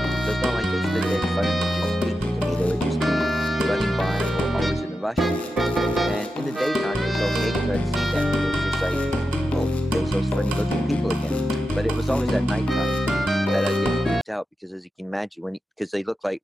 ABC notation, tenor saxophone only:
X:1
M:4/4
L:1/8
Q:1/4=152
K:Eb
V:1 name="Tenor saxophone" clef=bass
_G,4 ^F, =B,2 C- | C3 z4 C,- | C,4 E, G,2 G, | z2 F, z F, F, F, z |
z E,2 G,4 z | G, G,3 z4 | z8 | z8 |
C2 D E C3 B, |]